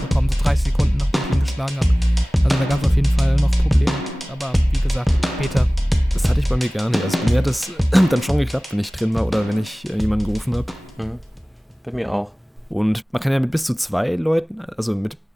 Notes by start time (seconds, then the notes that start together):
0.11 D#1, kick, closed hi-hat
0.32 closed hi-hat
0.46 kick, closed hi-hat
0.65 closed hi-hat
0.79 kick, closed hi-hat
0.99 F1, closed hi-hat
1.14 snare, clap, closed hi-hat
1.33 kick, closed hi-hat
1.48 closed hi-hat
1.68 closed hi-hat
1.82 A#1, kick, closed hi-hat
2.02 closed hi-hat
2.17 closed hi-hat
2.34 A#1, kick, closed hi-hat
2.50 snare, clap, closed hi-hat
2.70 A#1, closed hi-hat
2.84 A#1, kick, closed hi-hat
3.04 closed hi-hat
3.19 closed hi-hat
3.38 closed hi-hat
3.53 closed hi-hat
3.71 C2, kick, closed hi-hat
3.87 snare, clap, closed hi-hat
4.06 closed hi-hat
4.21 closed hi-hat
4.41 closed hi-hat
4.54 D#1, kick, closed hi-hat
4.75 closed hi-hat
4.90 closed hi-hat
5.07 D#1, kick, snare, closed hi-hat
5.23 snare, clap, closed hi-hat
5.42 D#1, closed hi-hat
5.57 D#1, kick, closed hi-hat
5.77 closed hi-hat
5.92 kick, closed hi-hat
6.11 closed hi-hat
6.25 kick, closed hi-hat
6.44 F1, closed hi-hat
6.61 closed hi-hat
6.79 closed hi-hat
6.94 snare, closed hi-hat
7.13 snare, closed hi-hat
7.27 kick, closed hi-hat
7.47 closed hi-hat
7.63 closed hi-hat
7.79 kick, closed hi-hat
7.96 snare, clap, closed hi-hat
8.16 closed hi-hat
8.29 kick, closed hi-hat
8.50 closed hi-hat
8.64 closed hi-hat
8.84 closed hi-hat
8.98 closed hi-hat
9.16 kick, closed hi-hat
9.33 snare, clap, closed hi-hat
9.52 closed hi-hat
9.66 closed hi-hat
9.86 closed hi-hat
10.00 D#1, kick, closed hi-hat
10.20 closed hi-hat
10.35 closed hi-hat
10.52 D#1, kick, closed hi-hat
10.68 snare, clap, closed hi-hat
10.88 D#1, closed hi-hat
11.02 D#1, kick, closed hi-hat
11.23 closed hi-hat
11.37 kick, closed hi-hat
11.56 closed hi-hat
11.70 kick, closed hi-hat
11.90 F1, closed hi-hat
12.05 snare, clap, closed hi-hat
12.24 kick, closed hi-hat
12.39 closed hi-hat
12.59 closed hi-hat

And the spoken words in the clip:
bekommen, so 30 Sekunden, nachdem ich ihn geschlagen habe. Also da gab es auf jeden Fall noch Probleme. Aber wie gesagt, Peter. das hatte ich bei mir gar nicht. Also bei mir hat das dann schon geklappt, wenn ich drin war oder wenn ich äh, jemanden gerufen habe. mhm. Bei mir auch. Und man kann ja mit bis zu zwei Leuten, also mit